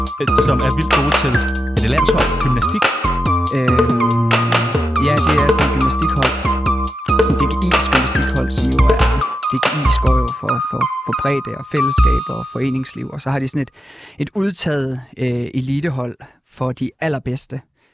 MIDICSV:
0, 0, Header, 1, 4, 480
1, 0, Start_track
1, 0, Key_signature, -3, "minor"
1, 0, Tempo, 425532
1, 314, Time_signature, 4, 2, 24, 8
1, 16482, End_track
2, 0, Start_track
2, 0, Title_t, "Synth pluck"
2, 0, Program_c, 0, 84
2, 309, Note_on_c, 0, 87, 101
2, 649, Note_off_c, 0, 87, 0
2, 669, Note_on_c, 0, 84, 77
2, 765, Note_off_c, 0, 84, 0
2, 1032, Note_on_c, 0, 86, 79
2, 1483, Note_off_c, 0, 86, 0
2, 1517, Note_on_c, 0, 91, 74
2, 2192, Note_off_c, 0, 91, 0
2, 2231, Note_on_c, 0, 84, 107
2, 2683, Note_off_c, 0, 84, 0
2, 2712, Note_on_c, 0, 86, 85
2, 2901, Note_off_c, 0, 86, 0
2, 2954, Note_on_c, 0, 87, 80
2, 3405, Note_off_c, 0, 87, 0
2, 3429, Note_on_c, 0, 84, 80
2, 3619, Note_off_c, 0, 84, 0
2, 3675, Note_on_c, 0, 86, 87
2, 3863, Note_off_c, 0, 86, 0
2, 4149, Note_on_c, 0, 87, 91
2, 4490, Note_off_c, 0, 87, 0
2, 4514, Note_on_c, 0, 84, 89
2, 4608, Note_off_c, 0, 84, 0
2, 4870, Note_on_c, 0, 87, 80
2, 5548, Note_off_c, 0, 87, 0
2, 5592, Note_on_c, 0, 86, 92
2, 5781, Note_off_c, 0, 86, 0
2, 5837, Note_on_c, 0, 87, 76
2, 6024, Note_off_c, 0, 87, 0
2, 6066, Note_on_c, 0, 84, 98
2, 6520, Note_off_c, 0, 84, 0
2, 6549, Note_on_c, 0, 86, 83
2, 6739, Note_off_c, 0, 86, 0
2, 6789, Note_on_c, 0, 87, 76
2, 7242, Note_off_c, 0, 87, 0
2, 7275, Note_on_c, 0, 84, 88
2, 7463, Note_off_c, 0, 84, 0
2, 7515, Note_on_c, 0, 86, 84
2, 7703, Note_off_c, 0, 86, 0
2, 7988, Note_on_c, 0, 87, 101
2, 8329, Note_off_c, 0, 87, 0
2, 8347, Note_on_c, 0, 84, 78
2, 8444, Note_off_c, 0, 84, 0
2, 8712, Note_on_c, 0, 86, 75
2, 9163, Note_off_c, 0, 86, 0
2, 9196, Note_on_c, 0, 91, 75
2, 9871, Note_off_c, 0, 91, 0
2, 9911, Note_on_c, 0, 84, 104
2, 10363, Note_off_c, 0, 84, 0
2, 10391, Note_on_c, 0, 86, 83
2, 10580, Note_off_c, 0, 86, 0
2, 10634, Note_on_c, 0, 87, 82
2, 11085, Note_off_c, 0, 87, 0
2, 11110, Note_on_c, 0, 84, 85
2, 11300, Note_off_c, 0, 84, 0
2, 11356, Note_on_c, 0, 86, 88
2, 11543, Note_off_c, 0, 86, 0
2, 11829, Note_on_c, 0, 87, 92
2, 12170, Note_off_c, 0, 87, 0
2, 12194, Note_on_c, 0, 84, 90
2, 12288, Note_off_c, 0, 84, 0
2, 12550, Note_on_c, 0, 87, 77
2, 13229, Note_off_c, 0, 87, 0
2, 13273, Note_on_c, 0, 86, 93
2, 13461, Note_off_c, 0, 86, 0
2, 13514, Note_on_c, 0, 87, 89
2, 15148, Note_off_c, 0, 87, 0
2, 16482, End_track
3, 0, Start_track
3, 0, Title_t, "808-style bass"
3, 0, Program_c, 1, 38
3, 313, Note_on_c, 1, 36, 108
3, 544, Note_off_c, 1, 36, 0
3, 553, Note_on_c, 1, 36, 100
3, 1474, Note_off_c, 1, 36, 0
3, 1513, Note_on_c, 1, 36, 103
3, 1974, Note_off_c, 1, 36, 0
3, 1993, Note_on_c, 1, 36, 108
3, 2223, Note_off_c, 1, 36, 0
3, 2233, Note_on_c, 1, 29, 114
3, 2464, Note_off_c, 1, 29, 0
3, 2473, Note_on_c, 1, 29, 106
3, 2953, Note_on_c, 1, 41, 104
3, 2970, Note_off_c, 1, 29, 0
3, 3067, Note_off_c, 1, 41, 0
3, 3434, Note_on_c, 1, 29, 102
3, 3664, Note_off_c, 1, 29, 0
3, 3673, Note_on_c, 1, 41, 106
3, 3903, Note_off_c, 1, 41, 0
3, 4152, Note_on_c, 1, 39, 106
3, 4383, Note_off_c, 1, 39, 0
3, 4393, Note_on_c, 1, 46, 104
3, 5314, Note_off_c, 1, 46, 0
3, 5352, Note_on_c, 1, 39, 105
3, 5713, Note_on_c, 1, 46, 101
3, 5730, Note_off_c, 1, 39, 0
3, 5827, Note_off_c, 1, 46, 0
3, 5833, Note_on_c, 1, 39, 105
3, 6063, Note_off_c, 1, 39, 0
3, 6072, Note_on_c, 1, 36, 108
3, 6303, Note_off_c, 1, 36, 0
3, 6313, Note_on_c, 1, 36, 105
3, 7234, Note_off_c, 1, 36, 0
3, 7272, Note_on_c, 1, 36, 104
3, 7503, Note_off_c, 1, 36, 0
3, 7512, Note_on_c, 1, 36, 107
3, 7743, Note_off_c, 1, 36, 0
3, 7992, Note_on_c, 1, 36, 113
3, 8223, Note_off_c, 1, 36, 0
3, 8232, Note_on_c, 1, 36, 105
3, 9154, Note_off_c, 1, 36, 0
3, 9193, Note_on_c, 1, 36, 104
3, 9654, Note_off_c, 1, 36, 0
3, 9673, Note_on_c, 1, 36, 105
3, 9903, Note_off_c, 1, 36, 0
3, 16482, End_track
4, 0, Start_track
4, 0, Title_t, "Drums"
4, 74, Note_on_c, 9, 42, 92
4, 187, Note_off_c, 9, 42, 0
4, 313, Note_on_c, 9, 42, 70
4, 426, Note_off_c, 9, 42, 0
4, 432, Note_on_c, 9, 37, 104
4, 544, Note_off_c, 9, 37, 0
4, 553, Note_on_c, 9, 42, 61
4, 666, Note_off_c, 9, 42, 0
4, 793, Note_on_c, 9, 42, 75
4, 906, Note_off_c, 9, 42, 0
4, 914, Note_on_c, 9, 42, 72
4, 1026, Note_off_c, 9, 42, 0
4, 1029, Note_on_c, 9, 42, 95
4, 1034, Note_on_c, 9, 39, 99
4, 1142, Note_off_c, 9, 42, 0
4, 1146, Note_off_c, 9, 39, 0
4, 1273, Note_on_c, 9, 42, 45
4, 1274, Note_on_c, 9, 39, 111
4, 1353, Note_off_c, 9, 42, 0
4, 1353, Note_on_c, 9, 42, 52
4, 1387, Note_off_c, 9, 39, 0
4, 1433, Note_off_c, 9, 42, 0
4, 1433, Note_on_c, 9, 42, 56
4, 1513, Note_off_c, 9, 42, 0
4, 1513, Note_on_c, 9, 42, 62
4, 1593, Note_off_c, 9, 42, 0
4, 1593, Note_on_c, 9, 42, 65
4, 1672, Note_off_c, 9, 42, 0
4, 1672, Note_on_c, 9, 42, 76
4, 1751, Note_off_c, 9, 42, 0
4, 1751, Note_on_c, 9, 42, 73
4, 1863, Note_off_c, 9, 42, 0
4, 1993, Note_on_c, 9, 42, 52
4, 1994, Note_on_c, 9, 46, 89
4, 2073, Note_off_c, 9, 42, 0
4, 2073, Note_on_c, 9, 42, 69
4, 2107, Note_off_c, 9, 46, 0
4, 2153, Note_off_c, 9, 42, 0
4, 2153, Note_on_c, 9, 42, 83
4, 2233, Note_off_c, 9, 42, 0
4, 2233, Note_on_c, 9, 42, 69
4, 2346, Note_off_c, 9, 42, 0
4, 2352, Note_on_c, 9, 37, 104
4, 2464, Note_off_c, 9, 37, 0
4, 2473, Note_on_c, 9, 39, 84
4, 2473, Note_on_c, 9, 42, 63
4, 2586, Note_off_c, 9, 39, 0
4, 2586, Note_off_c, 9, 42, 0
4, 2712, Note_on_c, 9, 42, 92
4, 2825, Note_off_c, 9, 42, 0
4, 2954, Note_on_c, 9, 42, 91
4, 3034, Note_off_c, 9, 42, 0
4, 3034, Note_on_c, 9, 42, 69
4, 3114, Note_off_c, 9, 42, 0
4, 3114, Note_on_c, 9, 42, 52
4, 3190, Note_off_c, 9, 42, 0
4, 3190, Note_on_c, 9, 42, 75
4, 3195, Note_on_c, 9, 39, 115
4, 3303, Note_off_c, 9, 42, 0
4, 3308, Note_off_c, 9, 39, 0
4, 3439, Note_on_c, 9, 42, 73
4, 3551, Note_off_c, 9, 42, 0
4, 3671, Note_on_c, 9, 42, 75
4, 3784, Note_off_c, 9, 42, 0
4, 3915, Note_on_c, 9, 42, 88
4, 4028, Note_off_c, 9, 42, 0
4, 4153, Note_on_c, 9, 42, 65
4, 4266, Note_off_c, 9, 42, 0
4, 4272, Note_on_c, 9, 37, 104
4, 4385, Note_off_c, 9, 37, 0
4, 4393, Note_on_c, 9, 42, 61
4, 4506, Note_off_c, 9, 42, 0
4, 4632, Note_on_c, 9, 42, 83
4, 4745, Note_off_c, 9, 42, 0
4, 4869, Note_on_c, 9, 42, 96
4, 4873, Note_on_c, 9, 39, 100
4, 4982, Note_off_c, 9, 42, 0
4, 4986, Note_off_c, 9, 39, 0
4, 5109, Note_on_c, 9, 42, 71
4, 5114, Note_on_c, 9, 39, 112
4, 5222, Note_off_c, 9, 42, 0
4, 5227, Note_off_c, 9, 39, 0
4, 5353, Note_on_c, 9, 37, 70
4, 5357, Note_on_c, 9, 42, 80
4, 5466, Note_off_c, 9, 37, 0
4, 5470, Note_off_c, 9, 42, 0
4, 5591, Note_on_c, 9, 42, 75
4, 5704, Note_off_c, 9, 42, 0
4, 5833, Note_on_c, 9, 42, 86
4, 5834, Note_on_c, 9, 46, 90
4, 5913, Note_off_c, 9, 42, 0
4, 5913, Note_on_c, 9, 42, 65
4, 5947, Note_off_c, 9, 46, 0
4, 5954, Note_on_c, 9, 39, 66
4, 5993, Note_off_c, 9, 42, 0
4, 5993, Note_on_c, 9, 42, 49
4, 6067, Note_off_c, 9, 39, 0
4, 6073, Note_off_c, 9, 42, 0
4, 6073, Note_on_c, 9, 42, 69
4, 6185, Note_off_c, 9, 42, 0
4, 6192, Note_on_c, 9, 37, 106
4, 6305, Note_off_c, 9, 37, 0
4, 6313, Note_on_c, 9, 39, 86
4, 6313, Note_on_c, 9, 42, 61
4, 6425, Note_off_c, 9, 42, 0
4, 6426, Note_off_c, 9, 39, 0
4, 6551, Note_on_c, 9, 42, 92
4, 6664, Note_off_c, 9, 42, 0
4, 6792, Note_on_c, 9, 42, 86
4, 6873, Note_off_c, 9, 42, 0
4, 6873, Note_on_c, 9, 42, 70
4, 6952, Note_off_c, 9, 42, 0
4, 6952, Note_on_c, 9, 42, 51
4, 7029, Note_off_c, 9, 42, 0
4, 7029, Note_on_c, 9, 42, 73
4, 7034, Note_on_c, 9, 39, 112
4, 7142, Note_off_c, 9, 42, 0
4, 7147, Note_off_c, 9, 39, 0
4, 7277, Note_on_c, 9, 42, 75
4, 7390, Note_off_c, 9, 42, 0
4, 7511, Note_on_c, 9, 42, 74
4, 7624, Note_off_c, 9, 42, 0
4, 7754, Note_on_c, 9, 42, 90
4, 7867, Note_off_c, 9, 42, 0
4, 7993, Note_on_c, 9, 42, 69
4, 8106, Note_off_c, 9, 42, 0
4, 8112, Note_on_c, 9, 37, 104
4, 8225, Note_off_c, 9, 37, 0
4, 8233, Note_on_c, 9, 42, 62
4, 8346, Note_off_c, 9, 42, 0
4, 8474, Note_on_c, 9, 42, 72
4, 8586, Note_off_c, 9, 42, 0
4, 8593, Note_on_c, 9, 42, 73
4, 8706, Note_off_c, 9, 42, 0
4, 8709, Note_on_c, 9, 42, 94
4, 8713, Note_on_c, 9, 39, 97
4, 8822, Note_off_c, 9, 42, 0
4, 8826, Note_off_c, 9, 39, 0
4, 8953, Note_on_c, 9, 42, 43
4, 8954, Note_on_c, 9, 39, 114
4, 9033, Note_off_c, 9, 42, 0
4, 9033, Note_on_c, 9, 42, 52
4, 9067, Note_off_c, 9, 39, 0
4, 9114, Note_off_c, 9, 42, 0
4, 9114, Note_on_c, 9, 42, 59
4, 9194, Note_off_c, 9, 42, 0
4, 9194, Note_on_c, 9, 42, 60
4, 9274, Note_off_c, 9, 42, 0
4, 9274, Note_on_c, 9, 42, 68
4, 9354, Note_off_c, 9, 42, 0
4, 9354, Note_on_c, 9, 42, 77
4, 9432, Note_off_c, 9, 42, 0
4, 9432, Note_on_c, 9, 42, 74
4, 9545, Note_off_c, 9, 42, 0
4, 9674, Note_on_c, 9, 42, 51
4, 9675, Note_on_c, 9, 46, 90
4, 9754, Note_off_c, 9, 42, 0
4, 9754, Note_on_c, 9, 42, 68
4, 9788, Note_off_c, 9, 46, 0
4, 9834, Note_off_c, 9, 42, 0
4, 9834, Note_on_c, 9, 42, 83
4, 9914, Note_off_c, 9, 42, 0
4, 9914, Note_on_c, 9, 36, 126
4, 9914, Note_on_c, 9, 42, 70
4, 10026, Note_off_c, 9, 36, 0
4, 10026, Note_off_c, 9, 42, 0
4, 10033, Note_on_c, 9, 37, 103
4, 10146, Note_off_c, 9, 37, 0
4, 10154, Note_on_c, 9, 42, 64
4, 10155, Note_on_c, 9, 36, 101
4, 10155, Note_on_c, 9, 39, 86
4, 10267, Note_off_c, 9, 39, 0
4, 10267, Note_off_c, 9, 42, 0
4, 10268, Note_off_c, 9, 36, 0
4, 10393, Note_on_c, 9, 42, 94
4, 10506, Note_off_c, 9, 42, 0
4, 10634, Note_on_c, 9, 42, 89
4, 10714, Note_off_c, 9, 42, 0
4, 10714, Note_on_c, 9, 42, 68
4, 10794, Note_off_c, 9, 42, 0
4, 10794, Note_on_c, 9, 42, 50
4, 10871, Note_off_c, 9, 42, 0
4, 10871, Note_on_c, 9, 42, 73
4, 10876, Note_on_c, 9, 39, 113
4, 10984, Note_off_c, 9, 42, 0
4, 10989, Note_off_c, 9, 39, 0
4, 11114, Note_on_c, 9, 36, 92
4, 11119, Note_on_c, 9, 42, 73
4, 11226, Note_off_c, 9, 36, 0
4, 11231, Note_off_c, 9, 42, 0
4, 11352, Note_on_c, 9, 42, 78
4, 11354, Note_on_c, 9, 36, 92
4, 11464, Note_off_c, 9, 42, 0
4, 11467, Note_off_c, 9, 36, 0
4, 11595, Note_on_c, 9, 42, 90
4, 11708, Note_off_c, 9, 42, 0
4, 13513, Note_on_c, 9, 36, 109
4, 13513, Note_on_c, 9, 49, 90
4, 13626, Note_off_c, 9, 36, 0
4, 13626, Note_off_c, 9, 49, 0
4, 16482, End_track
0, 0, End_of_file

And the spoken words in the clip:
Øh, Som er vildt gode til Er det landsholdet? gymnastik. Øhm, ja, det er sådan et gymnastikhold. Sådan DGI's gymnastikhold, som jo er... DGI står jo for, for, for bredde og fællesskab og foreningsliv, og så har de sådan et, et udtaget øh, elitehold for de allerbedste.